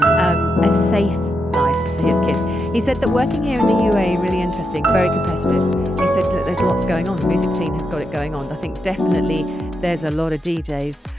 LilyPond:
<<
  \new Staff \with { instrumentName = "Grand piano" } { \time 6/8 \key b \dorian \tempo 4. = 35 <e'' e'''>4. <b' b''>4. | r8 <a' a''>4 <e'' e'''>4 <cis'' cis'''>8 | <b' b''>4. r4. | }
  \new Staff \with { instrumentName = "Grand piano" } { \time 6/8 \key b \dorian e,,8 <fis gis b e'>4. <fis gis b e'>4 | a,,8 <g b cis' e'>4 fis,,8 <fis b cis' fis'>4 | b,,8 <fis a d' fis'>4. <fis a d' fis'>4 | }
>>